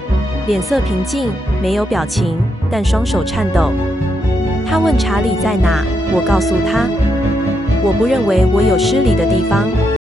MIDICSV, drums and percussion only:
0, 0, Header, 1, 2, 480
1, 0, Start_track
1, 0, Tempo, 459770
1, 101, Time_signature, 12, 3, 24, 8
1, 10402, End_track
2, 0, Start_track
2, 0, Title_t, "Taiko and cinematic ensemble drums"
2, 99, Note_on_c, 9, 41, 69
2, 204, Note_off_c, 9, 41, 0
2, 821, Note_on_c, 9, 41, 64
2, 926, Note_off_c, 9, 41, 0
2, 1542, Note_on_c, 9, 41, 69
2, 1646, Note_off_c, 9, 41, 0
2, 2263, Note_on_c, 9, 45, 75
2, 2367, Note_off_c, 9, 45, 0
2, 2499, Note_on_c, 9, 45, 79
2, 2603, Note_off_c, 9, 45, 0
2, 2735, Note_on_c, 9, 43, 79
2, 2840, Note_off_c, 9, 43, 0
2, 2978, Note_on_c, 9, 41, 80
2, 3082, Note_off_c, 9, 41, 0
2, 3700, Note_on_c, 9, 41, 78
2, 3804, Note_off_c, 9, 41, 0
2, 4180, Note_on_c, 9, 47, 48
2, 4285, Note_off_c, 9, 47, 0
2, 4420, Note_on_c, 9, 41, 76
2, 4524, Note_off_c, 9, 41, 0
2, 5138, Note_on_c, 9, 41, 77
2, 5242, Note_off_c, 9, 41, 0
2, 5847, Note_on_c, 9, 41, 92
2, 5952, Note_off_c, 9, 41, 0
2, 6571, Note_on_c, 9, 41, 71
2, 6676, Note_off_c, 9, 41, 0
2, 7054, Note_on_c, 9, 47, 50
2, 7159, Note_off_c, 9, 47, 0
2, 7297, Note_on_c, 9, 41, 78
2, 7402, Note_off_c, 9, 41, 0
2, 8017, Note_on_c, 9, 41, 77
2, 8122, Note_off_c, 9, 41, 0
2, 8745, Note_on_c, 9, 41, 96
2, 8850, Note_off_c, 9, 41, 0
2, 9457, Note_on_c, 9, 41, 82
2, 9561, Note_off_c, 9, 41, 0
2, 9938, Note_on_c, 9, 47, 55
2, 10043, Note_off_c, 9, 47, 0
2, 10173, Note_on_c, 9, 41, 75
2, 10277, Note_off_c, 9, 41, 0
2, 10402, End_track
0, 0, End_of_file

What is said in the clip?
脸色平静，没有表情，但双手颤抖。他问查理在哪？我告诉他，我不认为我有失礼的地方。